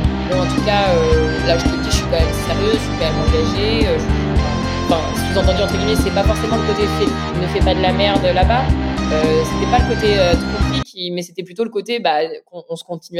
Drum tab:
CC |x-------|--------|--------|--------|
HH |-xxxxxxx|xxxxxxxx|xxxxxxxx|xxxxxxxx|
TB |--x---x-|--x---x-|--x---x-|--x---x-|
SD |--o---o-|--o---o-|--o---o-|--o---o-|
BD |o---o-oo|o---o-oo|o---o-oo|----o--o|

CC |--------|
HH |xxxxxxxx|
TB |--x---x-|
SD |--o---o-|
BD |o---o-oo|